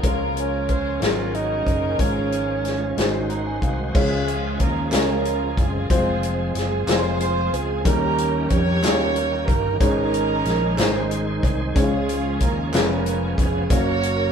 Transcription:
Already playing: F4 A#4
0.02 C#2 C#3 F3 G#3 A#3 C#4 F4 G#4 A#4, kick, closed hi-hat
0.37 C#4, closed hi-hat
0.69 C5, kick, closed hi-hat
1.00 G#1 G#2 F#3 G#3 A#3 C#4 F4 G#4 A4 A#4, snare, closed hi-hat
1.08 A#4
1.34 D#4, closed hi-hat
1.66 F#1, kick, closed hi-hat
1.98 G#1 G#2 F3 G#3 C#4 F4 G#4 C#5, kick, closed hi-hat
2.32 closed hi-hat
2.65 snare, closed hi-hat
2.96 G#1 G#2 D#3 G#3 D#4 F#4 C5, snare, closed hi-hat
3.30 A#5, closed hi-hat
3.46 G#5
3.62 C2 F5, kick, closed hi-hat
3.94 C#2 C#3 F3 G#3 C#4 F4 G#4 C#5, kick, crash
3.99 G#4
4.28 closed hi-hat
4.60 D#2 A#4, kick, closed hi-hat
4.91 C#2 G#3 C#4 F4 A#4, snare, clap, closed hi-hat
4.95 A#4
5.25 closed hi-hat
5.57 F#1 C4 F4 G#4, kick, closed hi-hat
5.89 F1 F3 F#3 G#3 C4 F4 G#4 C5, kick, closed hi-hat
5.96 G#3
6.23 closed hi-hat
6.55 F#1 G#4, snare, closed hi-hat
6.87 F1 G#3 C4 F4 G#4 A#4 C5, snare, clap, closed hi-hat
7.20 closed hi-hat
7.53 C#2 G#4, closed hi-hat
7.85 D#2 D#3 G3 A#3 C#4 D#4 G4 A#4, kick, closed hi-hat
8.18 closed hi-hat
8.50 F2 G4 A#4 C#5, kick, closed hi-hat
8.82 D#2 G3 C#4 D#4 F4, snare, clap, closed hi-hat
9.16 closed hi-hat
9.48 G1 A#4, kick, closed hi-hat
9.80 G#1 G#2 D#3 G#3 C#4 D#4 G#4 A#4 C#5, kick, closed hi-hat
10.14 closed hi-hat
10.45 A#1, snare, closed hi-hat
10.77 G#1 G#2 D#3 G#3 D#4 G#4 C5, snare, clap, closed hi-hat
11.11 closed hi-hat
11.43 C2, kick, closed hi-hat
11.75 C#2 C#3 F3 G#3 C#4 D#4 F4 G#4 C#5, kick, closed hi-hat
11.83 F4
12.09 closed hi-hat
12.40 D#2 A#4, kick, closed hi-hat
12.73 F1 F3 G#3 B3 C#4 F4 G4 A#4, snare, clap, closed hi-hat
12.82 G#4
13.06 closed hi-hat
13.38 F1 G#4, kick, closed hi-hat
13.70 F#1 F#3 A#3 C#4 F#4 A#4 C#5, kick, closed hi-hat
14.03 closed hi-hat

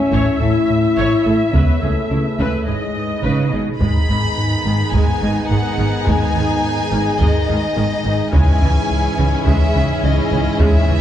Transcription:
Already playing: A3 C#4 E4 A4 C#5 E5
0.12 A1 A2 C#5, taiko
0.40 A1 A2 E4 A4
0.70 A2
0.97 A1 A2 C#5
1.26 A1 A2 A3 A4
1.52 C#2 C#3 B3 G#4 B4, taiko
1.80 C#2 C#3 A3 G#4
2.11 C#2 C#3 E4
2.39 C#2 C#3 B4, taiko
2.67 G#1 G#2 G#3 D#4 G#4 D#5
2.96 G#2
3.24 G#1 G#2 C#3 B4
3.53 G#1 B2 G#3 G#4
3.80 G#1 G#2 D#3 G#3 B3 D#4 G#4 D#5 B5, taiko
4.09 G#1 G#2 D#3
4.38 G#2
4.65 G#1 G#2 D#3
4.93 G#1 G#2 G#3 G#5, taiko
5.22 G#1 G#2 D#3 G#3
5.50 G#1 G#2 D#3 F#5
5.78 G#1 G#2 D#3
6.06 G#1 G#2 G#3 G#5, taiko
6.35 G#1 G#2 D#3
6.64 G#2
6.91 G#1 G#2 D#3
7.19 G#1 G#2 G#3 D#5, taiko
7.48 G#1 G#2 D#3 G#3
7.76 G#1 G#2 D#3
8.04 G#1 G#2 D#3
8.32 C#2 G#2 C#3 E3 G#3 C#4 E4 G#4 G#5, taiko
8.62 C#2 C#3 E3
8.91 C#2
9.18 C#2 C#3 E3
9.46 C#2 C#3 G#3 E5, taiko
9.75 C#2 C#3 E3
10.03 C#2 C#3 D#5
10.31 C#2 C#3 E3
10.59 C#2 C#3 G#3 E5, taiko
10.88 C#2 C#3 E3

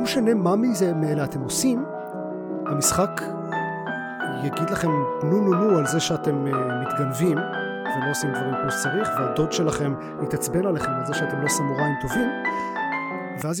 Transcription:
Already playing: G2 E3 G3 E5 G5
0.14 E4
0.31 E3 G3 D4
0.50 E4
0.67 B1 E5
0.85 G5
1.04 E3 G3 E5
1.22 E4
1.41 E3 G3 D4
1.58 E4
1.76 B1 D#5
1.93 F#5
2.12 D#3 F#3 D#5
2.31 F#4
2.49 D#3 F#3 E4
2.66 F#4 D#5 D#6
2.84 E2 E5 E6
3.20 E3 G3 E4
3.52 E3 G3 E4 A5 A6
3.86 B2 G5 G6
4.20 E3 G3 E4 F#5 F#6
4.53 E3 G3 E4 E5 E6
4.86 D#2 B4 B5
5.21 A3 B3 F#4
5.52 A3 B3 F#4 D#5 D#6
5.69 E5 E6
5.85 D#2 F#5 F#6
6.21 A3 B3 F#4
6.53 A3 B3 F#4 D#5 D#6
6.70 F#5 F#6
6.86 E2 E5 E6
7.22 G3 B3 G4
7.37 F#5 F#6
7.53 G3 B3 G4 G5 G6
7.85 B2 A5 A6
8.02 G5 G6
8.21 G3 B3 G4
8.34 F#5 F#6
8.52 G3 B3 G4 E5 E6
8.68 G5 G6
8.84 D#2 F#5 F#6
9.01 E5 E6
9.17 A3 B3 F#4 D#5 D#6
9.52 A3 B3 F#4
9.85 D#2
10.18 A3 B3 F#4
10.51 A3 B3 F#4
10.81 E2 E5 E6
11.12 G3 B3 E4 G5 G6
11.46 G3 B3 E4 B5 B6
11.79 B2 A5 A6
12.10 G3 B3 E4 G5 G6
12.45 G3 B3 E4 B5 B6
12.76 A1 A5 A6
12.92 C6 C7
13.10 F#3 C4 F#4

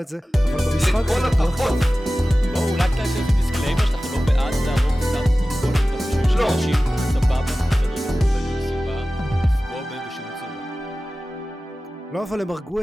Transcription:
0.34 E3 G3 B3 D4 E4 F#4 G4 B4 D5 D6 B6, kick, closed hi-hat, tambourine
0.47 E4, closed hi-hat, high conga
0.58 E1 B4, open hi-hat, tambourine
0.71 E4, closed hi-hat, tambourine
0.83 E4, kick, clap, closed hi-hat, tambourine, high conga, high woodblock
0.96 E1 E5, closed hi-hat
1.08 E4 B4 B5, open hi-hat, tambourine
1.20 E4, closed hi-hat, tambourine, high conga
1.32 E1 E5, kick, closed hi-hat, tambourine
1.43 closed hi-hat, low conga, high woodblock
1.57 open hi-hat, tambourine, high conga
1.69 B1 G3 B3 D4 E4 B4, closed hi-hat, tambourine
1.81 B4 B5, kick, clap, closed hi-hat, tambourine
1.94 closed hi-hat
2.06 G3 B3 D4 E4 B4, open hi-hat, tambourine, high conga
2.19 E1, closed hi-hat, tambourine, high woodblock
2.30 G3 B3 D4 E4 B4 D5 B5, kick, closed hi-hat, tambourine
2.43 E4, closed hi-hat, high conga, low conga
2.55 E2 E5, open hi-hat, tambourine
2.67 E4, closed hi-hat, tambourine
2.80 E4, kick, clap, closed hi-hat, tambourine, high conga, high woodblock
2.92 B1 G5, closed hi-hat
3.05 E4, open hi-hat, tambourine
3.16 E4, closed hi-hat, tambourine, high conga
3.29 E1 G5, kick, closed hi-hat, tambourine
3.42 closed hi-hat
3.53 clap, open hi-hat, tambourine, high conga, high woodblock
3.66 E1, closed hi-hat, tambourine
3.78 G3 B3 D4 E4 B4, kick, clap, closed hi-hat, tambourine
3.91 closed hi-hat
4.03 open hi-hat, tambourine, high conga
4.15 E1, closed hi-hat, tambourine, high woodblock
4.27 G3 A3 C4 D4 A4 C5 C6, kick, closed hi-hat, tambourine
4.40 D4, closed hi-hat, high conga
4.52 E1 D5, open hi-hat, tambourine
4.65 D4, closed hi-hat, tambourine
4.76 D4, kick, clap, closed hi-hat, high conga
4.89 E1 F#5, closed hi-hat, high woodblock
5.01 D4 B4 B5, open hi-hat, tambourine
5.14 D4, closed hi-hat, tambourine, high conga
5.26 E1 F#5, kick, closed hi-hat, tambourine
5.39 closed hi-hat, low conga
5.50 open hi-hat, tambourine, high conga, high woodblock
5.63 B1 G3 A3 C4 D4 A4, closed hi-hat, tambourine
5.75 G4 G5, kick, clap, closed hi-hat
5.88 closed hi-hat
5.99 G3 A3 C4 D4 A4, open hi-hat, tambourine, high conga
6.12 E1, closed hi-hat, tambourine
6.24 G3 A3 C4 E4 F#4 A4 D5 F#5, kick, closed hi-hat, tambourine, high woodblock
6.36 D4, closed hi-hat, high conga, low conga
6.49 E2 F#5, open hi-hat, tambourine
6.61 D4, closed hi-hat, tambourine
6.73 D4, kick, clap, closed hi-hat, tambourine, high conga
6.86 B1 G5, closed hi-hat, high woodblock
6.97 D4, open hi-hat, tambourine, low conga
7.09 D4, kick, closed hi-hat, tambourine, high conga
7.22 E1 A5, kick, closed hi-hat, tambourine
7.35 closed hi-hat
7.47 clap, open hi-hat, tambourine, high conga
7.59 E1, closed hi-hat, tambourine, high woodblock
7.72 G3 A3 C4 D4 A4, kick, clap, closed hi-hat
7.84 G3 A3 C4 D4 A4, closed hi-hat
7.96 open hi-hat, tambourine, high conga
8.09 E1, closed hi-hat, tambourine
8.21 E1 E3 G3 B3 D4 E4 G4 B4 G5, kick, crash
9.19 mid tom
9.32 floor tom
9.44 kick

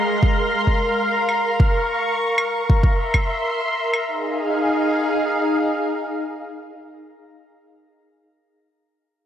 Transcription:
Already playing: G#3 A#4 F5 A#5 C6
0.23 kick
0.67 kick
1.29 claves
1.60 C#6, kick
2.38 claves
2.70 kick
2.83 E5 C6, kick
3.14 kick, claves
3.94 claves
4.07 D#4 G#4 F5

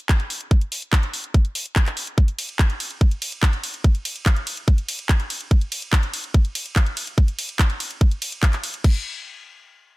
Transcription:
0.09 kick, clap, closed hi-hat
0.20 closed hi-hat
0.30 open hi-hat
0.41 closed hi-hat
0.51 kick, closed hi-hat
0.61 closed hi-hat
0.72 open hi-hat
0.82 closed hi-hat
0.93 kick, clap, closed hi-hat
1.03 closed hi-hat
1.14 open hi-hat
1.24 closed hi-hat
1.34 kick, closed hi-hat
1.45 closed hi-hat
1.55 open hi-hat
1.66 closed hi-hat
1.76 kick, clap, closed hi-hat
1.86 clap, closed hi-hat
1.97 open hi-hat
2.07 closed hi-hat
2.18 kick, closed hi-hat
2.28 closed hi-hat
2.39 open hi-hat, ride
2.49 closed hi-hat
2.59 kick, clap, closed hi-hat
2.70 closed hi-hat
2.80 open hi-hat, ride
2.91 closed hi-hat
3.01 kick, closed hi-hat
3.11 closed hi-hat
3.22 open hi-hat, ride
3.32 closed hi-hat
3.43 kick, clap, closed hi-hat
3.53 closed hi-hat
3.64 open hi-hat, ride
3.74 closed hi-hat
3.84 kick, closed hi-hat
3.95 closed hi-hat
4.05 open hi-hat, ride
4.16 closed hi-hat
4.26 kick, clap, closed hi-hat
4.36 closed hi-hat
4.47 open hi-hat, ride
4.57 closed hi-hat
4.68 kick, closed hi-hat
4.78 closed hi-hat
4.89 open hi-hat, ride
4.99 closed hi-hat
5.09 kick, clap, closed hi-hat
5.20 closed hi-hat
5.30 open hi-hat, ride
5.41 closed hi-hat
5.51 kick, closed hi-hat
5.61 closed hi-hat
5.72 open hi-hat, ride
5.82 closed hi-hat
5.93 kick, clap, closed hi-hat
6.03 closed hi-hat
6.14 open hi-hat, ride
6.24 closed hi-hat
6.34 kick, closed hi-hat
6.45 closed hi-hat
6.55 open hi-hat, ride
6.66 closed hi-hat
6.76 kick, clap, closed hi-hat
6.86 closed hi-hat
6.97 open hi-hat, ride
7.07 closed hi-hat
7.18 kick, closed hi-hat
7.28 closed hi-hat
7.39 open hi-hat, ride
7.49 closed hi-hat
7.59 kick, clap, closed hi-hat
7.70 closed hi-hat
7.80 open hi-hat, ride
7.91 closed hi-hat
8.01 kick, closed hi-hat
8.11 closed hi-hat
8.22 open hi-hat, ride
8.32 closed hi-hat
8.43 kick, clap, closed hi-hat
8.53 clap, closed hi-hat
8.64 open hi-hat, ride
8.74 closed hi-hat
8.84 kick, crash

